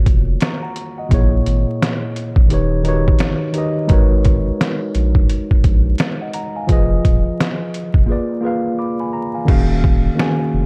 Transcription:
0.00 1.13 D#3 medium
0.00 1.10 A#3 medium
0.00 1.13 F4 medium
0.00 1.13 F#4 medium
0.00 1.12 A#4 medium
0.00 1.12 C#5 medium
0.00 1.13 D5 medium
0.06 0.37 F1 medium
0.06 kick medium
0.06 closed hi-hat medium
0.40 0.61 A#5 medium
0.40 0.62 C#6 medium
0.40 snare loud
0.40 closed hi-hat medium
0.63 0.96 F#5 medium
0.63 0.96 A#5 medium
0.76 closed hi-hat medium
0.98 1.32 D#5 medium
0.98 1.31 F#5 medium
1.09 1.42 A#1 loud
1.09 2.22 A#2 medium
1.09 2.22 A#3 medium
1.09 2.23 E4 medium
1.09 2.24 G#4 medium
1.09 kick medium
1.09 closed hi-hat medium
1.14 2.25 C#5 loud
1.46 1.65 G#1 medium
1.46 closed hi-hat medium
1.82 snare loud
1.82 closed hi-hat medium
2.16 closed hi-hat medium
2.36 2.48 A#1 loud
2.36 kick medium
2.48 3.12 D#1 loud
2.48 2.79 D#3 medium
2.48 2.80 D#4 medium
2.48 2.80 G4 medium
2.48 closed hi-hat medium
2.52 2.81 B4 medium
2.52 2.82 C#5 medium
2.83 3.43 D#3 medium
2.83 3.44 D#4 medium
2.83 2.94 F#4 medium
2.83 3.45 B4 medium
2.83 closed hi-hat medium
2.88 3.48 G4 medium
2.88 3.46 C#5 loud
3.08 kick medium
3.19 snare loud
3.19 closed hi-hat medium
3.53 3.83 D#3 medium
3.53 3.84 D#4 medium
3.53 3.85 G4 medium
3.53 closed hi-hat medium
3.57 3.85 B4 medium
3.57 3.86 D#5 medium
3.87 4.51 G#1 loud
3.87 5.01 G#3 medium
3.87 5.01 D#4 medium
3.87 5.02 F#4 medium
3.87 5.02 A#4 medium
3.87 kick loud
3.87 closed hi-hat medium
3.91 5.03 B4 medium
3.91 5.03 C#5 medium
4.25 kick medium
4.25 closed hi-hat medium
4.61 snare loud
4.61 closed hi-hat medium
4.95 5.25 A#1 loud
4.95 closed hi-hat medium
5.15 kick medium
5.30 closed hi-hat medium
5.51 kick medium
5.64 5.95 A#1 medium
5.64 kick medium
5.64 closed hi-hat medium
5.98 snare loud
5.98 closed hi-hat medium
6.21 6.34 D#5 soft
6.21 6.34 F#5 medium
6.33 6.55 F#5 medium
6.33 6.55 A#5 medium
6.33 closed hi-hat medium
6.56 6.89 F5 medium
6.56 6.89 G#5 medium
6.67 7.00 F1 loud
6.67 7.80 F3 medium
6.67 7.81 F4 medium
6.67 7.81 G#4 medium
6.67 kick medium
6.67 closed hi-hat medium
6.71 7.82 B4 medium
6.71 7.83 D#5 medium
7.05 7.23 D#1 medium
7.05 kick medium
7.05 closed hi-hat medium
7.40 snare loud
7.40 closed hi-hat medium
7.74 closed hi-hat medium
7.94 8.06 F1 medium
7.94 kick medium
8.06 8.37 A#3 medium
8.06 8.38 F4 medium
8.06 8.38 G#4 medium
8.10 8.39 B4 medium
8.10 8.40 D5 medium
8.41 9.01 A#3 medium
8.41 9.02 F4 medium
8.41 9.02 G#4 medium
8.45 9.03 B4 medium
8.45 8.80 F5 medium
8.79 8.99 B5 soft
8.79 8.99 D6 medium
9.00 9.13 G#5 medium
9.00 9.13 B5 medium
9.13 9.34 A#5 medium
9.34 9.49 F5 medium
9.34 9.68 G#5 medium
9.45 10.10 D#1 loud
9.45 10.05 D#3 medium
9.45 10.06 A#3 medium
9.45 10.06 C#4 medium
9.45 10.07 F#4 medium
9.45 kick loud
9.45 crash medium
9.50 10.08 G#4 medium
9.50 10.08 F5 medium
9.84 kick medium
10.15 10.66 D#3 medium
10.15 10.66 A#3 medium
10.15 10.66 C#4 medium
10.15 10.66 F#4 medium
10.19 10.66 G#4 medium
10.19 10.66 G#5 medium
10.19 snare loud
10.54 10.66 F1 medium

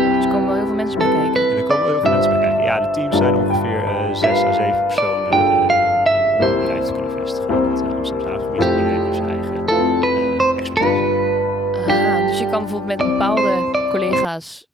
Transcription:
0.00 2.02 C2 medium
0.00 2.02 C3 medium
0.00 0.82 G3 medium
0.00 0.82 C4 medium
0.00 0.86 E4 medium
0.00 1.00 G4 medium
0.00 0.83 B4 medium
0.95 1.90 G3 medium
0.95 1.91 C4 medium
0.95 1.92 E4 medium
0.95 1.04 A4 medium
1.01 1.35 A4 medium
1.01 1.95 B4 medium
1.36 1.72 B4 medium
1.71 2.05 D5 medium
2.03 3.11 G1 medium
2.03 3.11 G2 medium
2.03 2.99 G3 medium
2.03 3.00 D4 medium
2.03 3.01 F4 medium
2.03 2.13 B4 medium
2.03 3.84 E5 loud
2.13 3.04 C5 medium
3.11 5.28 G1 medium
3.11 5.28 G2 medium
3.11 4.08 G3 medium
3.11 4.09 D4 medium
3.11 4.09 F4 medium
3.11 3.21 A#4 medium
3.21 4.13 B4 medium
3.50 3.85 G5 medium
3.87 4.21 B5 medium
4.22 5.18 G3 medium
4.22 5.18 D4 medium
4.22 5.19 F4 medium
4.22 4.31 A#4 medium
4.22 4.93 F5 loud
4.31 5.22 B4 medium
4.98 5.31 D5 medium
5.30 6.38 G1 medium
5.30 6.38 G2 medium
5.30 6.27 G3 medium
5.30 6.27 D4 medium
5.30 6.28 F4 medium
5.30 5.40 G#4 medium
5.30 5.69 G5 medium
5.40 6.31 A4 medium
5.70 6.06 F5 medium
6.06 6.44 E5 medium
6.40 7.47 C2 medium
6.40 7.47 C3 medium
6.40 7.36 A#3 medium
6.40 7.36 E4 medium
6.40 7.37 G4 medium
6.40 8.20 C5 medium
6.40 7.37 C5 medium
7.49 8.56 C2 medium
7.49 8.56 C3 medium
7.49 8.45 A#3 medium
7.49 8.45 E4 medium
7.49 8.46 G4 medium
7.49 8.47 C5 medium
8.58 10.75 F1 medium
8.58 10.74 F2 medium
8.58 9.54 A3 medium
8.58 9.55 E4 medium
8.58 9.55 F4 medium
8.58 9.56 C5 medium
8.62 9.68 G4 medium
9.68 10.64 A3 medium
9.68 10.65 E4 medium
9.68 10.66 F4 medium
9.68 10.07 A4 medium
9.68 9.77 B4 medium
9.78 10.69 C4 medium
10.03 10.40 B4 medium
10.40 10.50 C5 loud
10.77 12.95 G1 medium
10.77 12.95 G2 medium
10.77 11.74 G3 medium
10.77 11.75 D4 medium
10.77 11.95 B4 loud
10.81 11.75 F4 medium
10.81 11.76 B4 medium
11.86 12.83 G3 medium
11.86 12.84 D4 medium
11.86 12.84 F4 medium
11.86 12.84 G4 medium
11.86 12.58 G4 loud
11.95 12.57 A4 loud
12.98 14.25 C2 soft
12.98 14.25 C3 soft
12.98 13.94 G3 medium
12.98 13.94 C4 medium
12.98 13.95 E4 medium
12.98 13.95 C5 medium
12.98 13.37 D5 medium
13.37 13.74 C5 medium
13.75 14.11 D5 medium
14.07 14.25 G3 medium
14.07 14.25 C4 soft
14.07 14.25 E4 soft
14.07 14.25 C5 medium
14.13 14.25 C5 medium

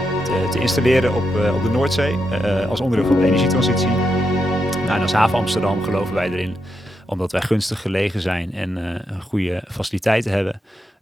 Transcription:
0.00 2.63 F#1 medium
0.00 1.76 F#2 soft
0.00 2.63 F#2 medium
0.00 0.70 F#3 soft
0.00 2.92 F#3 soft
0.00 2.92 C#4 soft
0.00 1.55 F#4 medium
0.00 1.58 F#4 soft
0.00 1.14 A#4 soft
0.00 2.27 A#4 medium
0.00 2.92 A#4 soft
0.00 2.03 C#5 soft
0.00 2.63 C#5 medium
0.00 2.63 A#5 medium
0.29 3.01 C#3 soft
0.71 3.01 F#3 soft
1.15 3.15 A#4 soft
1.59 2.49 F#4 soft
2.04 3.22 C#5 soft
2.50 6.40 F#4 soft
2.95 6.22 F#1 medium
2.95 6.85 F#2 soft
2.95 6.22 F#2 medium
2.95 6.23 F#2 soft
2.95 6.22 F#4 medium
2.95 6.22 A#4 medium
2.95 6.22 C#5 medium
2.95 6.22 F#5 medium
3.02 6.71 F#3 soft
3.02 6.30 F#3 soft
3.09 6.36 C#4 soft
3.09 6.37 C#4 soft
3.16 6.43 A#4 soft
3.23 6.50 C#5 soft
3.23 6.51 C#5 soft

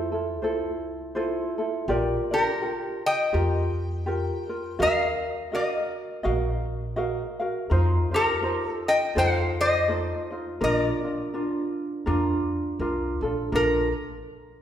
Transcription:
0.00 0.42 F2 medium
0.00 0.11 E4 medium
0.00 0.12 F4 medium
0.00 0.11 A4 medium
0.00 1.55 A4 medium
0.00 0.12 C5 medium
0.00 1.56 C5 medium
0.12 0.43 E4 soft
0.12 0.42 F4 soft
0.12 0.43 A4 medium
0.42 1.37 C2 medium
0.42 1.15 E4 medium
0.42 1.16 F4 medium
0.42 1.15 A4 medium
0.42 1.14 C5 medium
1.15 1.58 E4 medium
1.15 1.58 F4 medium
1.15 1.57 A4 medium
1.15 1.57 C5 medium
1.58 1.89 E4 soft
1.58 1.88 F4 soft
1.58 1.89 A4 medium
1.88 2.15 A#1 medium
1.88 2.31 F4 medium
1.88 2.30 G4 medium
1.88 2.31 A#4 medium
1.88 2.30 D5 medium
2.31 2.61 F4 soft
2.31 3.01 G4 medium
2.31 2.62 A#4 soft
2.31 3.06 A#4 medium
2.31 2.62 D5 soft
2.62 3.33 F4 medium
2.62 3.32 G4 medium
2.62 3.34 A#4 medium
3.06 4.77 D#5 medium
3.06 4.86 G5 loud
3.33 4.29 F2 medium
3.33 4.06 F4 medium
3.33 4.05 G4 medium
3.33 4.08 A#4 medium
4.06 4.48 F4 medium
4.06 4.48 G4 medium
4.06 4.48 A#4 medium
4.49 4.78 F4 soft
4.49 4.79 A#4 soft
4.79 5.07 D#2 loud
4.79 5.52 F#4 medium
4.79 5.53 A#4 medium
4.79 5.49 A#4 medium
4.79 5.51 D#5 medium
4.79 5.53 F5 medium
4.79 5.56 F5 loud
5.52 6.23 F#4 medium
5.52 6.24 A#4 medium
5.52 6.64 A#4 medium
5.52 6.23 D#5 medium
5.52 6.64 D#5 medium
5.52 6.24 F5 medium
6.23 7.20 A#1 medium
6.23 6.95 F#4 medium
6.23 6.97 A#4 medium
6.23 6.96 D#5 medium
6.23 6.98 F5 medium
6.96 7.39 F#4 medium
6.96 7.39 A#4 medium
6.96 7.39 D#5 medium
6.96 7.38 F5 medium
7.40 7.71 F#4 soft
7.40 7.69 A#4 medium
7.40 7.70 F5 medium
7.70 7.98 F2 loud
7.70 8.12 D#4 medium
7.70 8.11 F4 loud
7.70 8.12 A#4 medium
7.70 8.10 C5 loud
8.11 8.42 D#4 soft
8.11 8.42 F4 soft
8.11 8.82 G4 medium
8.11 8.42 C5 medium
8.16 8.67 A#4 loud
8.42 9.15 D#4 medium
8.42 9.16 F4 medium
8.42 9.15 A#4 medium
8.42 9.16 C5 medium
8.67 8.89 A4 loud
8.88 9.16 D#5 medium
8.88 9.16 G5 loud
9.15 10.11 F2 medium
9.15 9.88 D#4 medium
9.15 9.89 F4 medium
9.15 9.88 A4 medium
9.15 9.89 C5 medium
9.15 9.56 C5 medium
9.15 9.61 F5 loud
9.61 10.59 C5 medium
9.61 10.63 D#5 loud
9.88 10.31 D#4 medium
9.88 10.31 F4 medium
9.88 10.30 A4 medium
9.88 10.29 C5 medium
10.31 10.61 D#4 soft
10.31 10.61 F4 soft
10.31 10.60 C5 soft
10.61 10.89 A#1 loud
10.61 11.04 D4 medium
10.61 11.03 F4 medium
10.61 11.03 A#4 medium
10.61 13.20 A#4 medium
10.61 13.19 D5 medium
11.04 11.33 D4 soft
11.04 11.34 F4 soft
11.34 12.06 D4 medium
11.34 12.07 F4 medium
11.34 12.06 A#4 soft
12.06 12.55 F2 medium
12.06 12.80 D4 loud
12.06 12.81 F4 medium
12.06 12.80 A#4 medium
12.79 13.18 C2 medium
12.79 13.22 D4 medium
12.79 13.23 F4 medium
12.79 13.22 A#4 medium
13.21 13.49 A#1 medium
13.21 13.52 D4 soft
13.21 13.53 F4 medium
13.21 13.53 A4 medium
13.52 13.92 A#1 medium
13.52 13.87 D4 medium
13.52 13.87 F4 medium
13.52 13.88 A4 medium
13.52 13.86 A#4 medium
13.52 13.93 A#4 medium

